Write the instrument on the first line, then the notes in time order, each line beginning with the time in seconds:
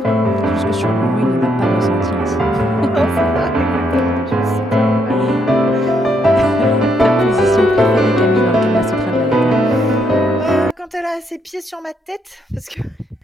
grand piano
0.05 A2 A3 C4 E5
0.25 G2
0.43 F2 D4
0.64 G2
0.83 A2 E3 E4
1.02 B2
1.22 C3 C4
1.42 B2
1.62 A2 F3 D4 D5
1.82 G2
2.00 F2
2.20 E2
2.40 D2 G3 F5
2.59 A2
2.78 G2 A3
2.97 F2
3.17 E2 B3 E4 E5
3.35 D2
3.54 F2 D4
3.74 E2
3.93 F2 C4
4.31 G#2 B3
4.71 A2 A3 C4
5.10 B2 G3 C4
5.28 D4
5.48 C3 A3 E4 D5
5.67 C5
5.86 F4 E5
6.05 D5
6.24 G2 E4 G4 E5
6.43 D4
6.62 A2 C4
6.81 D4
7.00 B2 E4 A4 D5
7.19 F#4
7.38 G2 G4 B4
7.58 F#4
7.77 A2 E4 A4 C5
7.97 D4
8.16 C4 F#4
8.36 B3
8.54 A3 E4
8.75 E4
8.93 D4
9.13 C4
9.31 B2 B3 D#4 B4
9.51 A3
9.71 A2 C4
9.89 B3
10.09 G2 C4 D#4 D#5
10.48 F#2 D#4 F#4